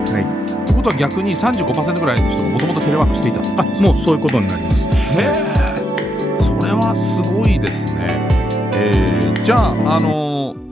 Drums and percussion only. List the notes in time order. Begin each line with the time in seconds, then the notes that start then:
0.06 closed hi-hat
0.48 closed hi-hat
0.68 kick, closed hi-hat
0.90 finger snap, closed hi-hat
1.11 closed hi-hat
1.32 closed hi-hat
1.53 closed hi-hat
1.74 closed hi-hat
1.96 closed hi-hat
2.16 kick, closed hi-hat
2.38 closed hi-hat
2.59 finger snap, closed hi-hat
2.81 closed hi-hat
3.02 kick
3.22 closed hi-hat
3.44 closed hi-hat
3.85 kick, closed hi-hat
4.06 closed hi-hat
4.28 finger snap, closed hi-hat
4.49 closed hi-hat
4.70 kick, closed hi-hat
4.92 kick, closed hi-hat
5.12 closed hi-hat
5.34 closed hi-hat
5.55 kick, closed hi-hat
5.76 closed hi-hat
5.97 finger snap, closed hi-hat
6.19 closed hi-hat
6.40 kick
6.61 closed hi-hat
6.82 closed hi-hat
7.24 closed hi-hat
7.44 kick, closed hi-hat
7.66 finger snap, closed hi-hat
7.87 closed hi-hat
8.09 closed hi-hat
8.30 kick, closed hi-hat
8.50 closed hi-hat
8.73 closed hi-hat
8.93 kick, closed hi-hat
9.07 closed hi-hat
9.21 closed hi-hat
9.36 finger snap, closed hi-hat
9.57 kick, closed hi-hat
9.99 closed hi-hat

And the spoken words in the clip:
はい、ということは逆に35%ぐらいの人がもともとテレワークしていたというこあとですか？もうそういうことになります。へえそれはすごいですね。えーじゃああの